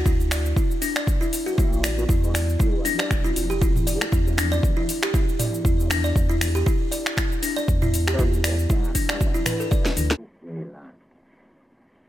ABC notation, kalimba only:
X:1
M:4/4
L:1/16
Q:"Swing 16ths" 1/4=118
K:Em
V:1 name="Kalimba"
E z d z E z D d z E z F E z d z | E z d z E z D d z E z G E z d z | E z D d z E z G E z d z E z D d | z E z G E z d z E z D d z E z G |
E z d z E z D d z E B A d z D A |]